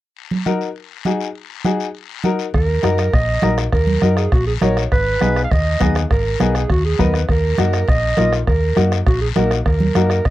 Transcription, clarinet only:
2.54 3.16 A#4 medium
3.14 3.58 D#5 loud
3.73 4.14 A#4 medium
4.17 4.34 G#4 medium
4.33 4.46 F#4 medium
4.47 4.54 G#4 medium
4.61 4.82 A#4 medium
4.92 5.41 B4 loud
5.44 5.52 F5 medium
5.51 5.95 D#5 loud
6.11 6.52 A#4 medium
6.56 6.69 G#4 medium
6.71 6.84 F#4 medium
6.85 6.99 G#4 medium
7.00 7.21 A#4 medium
7.30 7.91 A#4 medium
7.90 8.33 D#5 loud
8.47 8.89 A#4 medium
9.07 9.21 F#4 medium
9.21 9.28 G#4 medium
9.36 9.57 A#4 medium
9.66 10.28 A#4 medium
10.26 10.30 D#5 loud

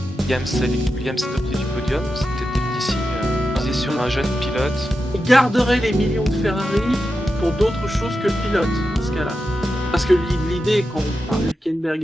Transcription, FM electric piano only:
0.00 0.55 C#3 medium
0.00 0.55 F#3 medium
0.00 0.55 A#3 medium
0.00 0.55 C#4 medium
0.52 1.67 D3 loud
0.52 1.67 A3 medium
0.52 1.67 B3 medium
0.52 1.67 F#4 loud
3.22 3.51 D3 medium
3.22 3.51 A3 medium
3.22 3.51 B3 medium
3.22 3.51 F#4 medium
3.56 3.63 C#3 medium
3.56 4.70 A3 medium
3.56 4.70 B3 medium
3.56 4.71 F#4 medium
3.62 4.73 D3 medium
5.92 6.20 D3 loud
5.92 6.21 A3 medium
5.92 6.21 B3 medium
5.92 6.21 F#4 loud
6.25 7.39 D3 medium
6.25 7.40 G3 medium
6.25 7.40 A3 medium
6.25 7.40 E4 loud
8.61 8.90 D3 medium
8.61 8.91 G3 medium
8.61 8.91 A3 medium
8.61 8.91 E4 medium
8.95 10.09 D3 medium
8.95 10.09 A3 medium
8.95 10.10 B3 medium
8.95 10.10 F#4 medium
11.31 11.52 D3 medium
11.31 11.52 A3 medium
11.31 11.52 B3 medium
11.31 11.52 A4 loud

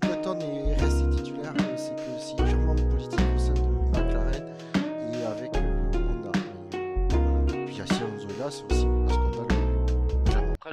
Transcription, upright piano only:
0.00 0.76 D#3 medium
0.00 0.76 C#4 medium
0.00 0.78 F#4 soft
0.00 0.78 G#4 medium
0.00 0.77 F5 medium
0.77 2.33 C#3 medium
0.77 2.34 B3 medium
0.77 2.34 D#4 medium
0.81 2.35 F4 medium
0.81 2.36 A#4 medium
2.38 3.15 B2 medium
2.38 3.17 B3 medium
2.38 3.17 D#4 medium
2.38 3.18 A#4 medium
3.17 3.96 B2 medium
3.17 3.96 A3 medium
3.17 3.96 D#4 medium
3.17 3.97 C5 medium
3.93 5.49 E3 medium
3.93 5.50 F#4 medium
3.93 5.49 D#5 medium
3.97 5.51 G#4 medium
3.97 4.04 C5 medium
4.05 5.55 C#5 medium
5.52 7.07 D#3 medium
5.52 7.08 C#4 medium
5.52 7.09 F5 medium
5.56 7.09 F#3 medium
5.56 7.10 G#4 medium
7.09 8.65 C#3 medium
7.09 8.66 B3 medium
7.09 8.66 D#4 medium
7.13 8.68 A#4 medium
7.13 8.67 F5 medium
8.69 9.47 B2 medium
8.69 9.49 B3 medium
8.69 9.49 D#4 medium
8.69 9.49 A#4 medium
9.49 10.27 B2 medium
9.49 10.28 A3 medium
9.49 9.57 D4 soft
9.49 10.29 C5 medium
9.57 10.25 D#4 medium
10.26 10.55 E3 medium
10.26 10.55 D#4 medium
10.26 10.55 F#4 medium
10.26 10.55 G#4 medium
10.31 10.55 C#5 medium

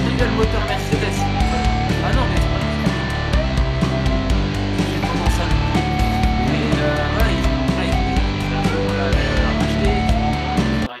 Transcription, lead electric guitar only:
0.00 0.68 E5 loud
0.68 1.36 G5 loud
1.40 1.90 F#5 loud
1.87 2.33 D5 loud
2.36 2.81 E5 loud
2.85 3.30 D5 medium
3.34 4.26 E5 loud
5.04 5.26 G5 medium
5.27 5.72 A5 loud
5.75 6.23 F#5 loud
6.24 6.48 F#5 loud
6.47 6.70 E5 loud
6.72 7.20 D5 medium
7.21 7.44 E5 loud
7.45 7.90 E5 loud
7.93 8.18 F#5 loud
8.18 8.67 G5 loud
8.66 9.10 B4 medium
9.14 9.50 D5 loud
9.51 9.84 E5 loud
9.87 10.08 F#5 medium
10.10 10.54 F#5 loud
10.58 10.86 D5 medium

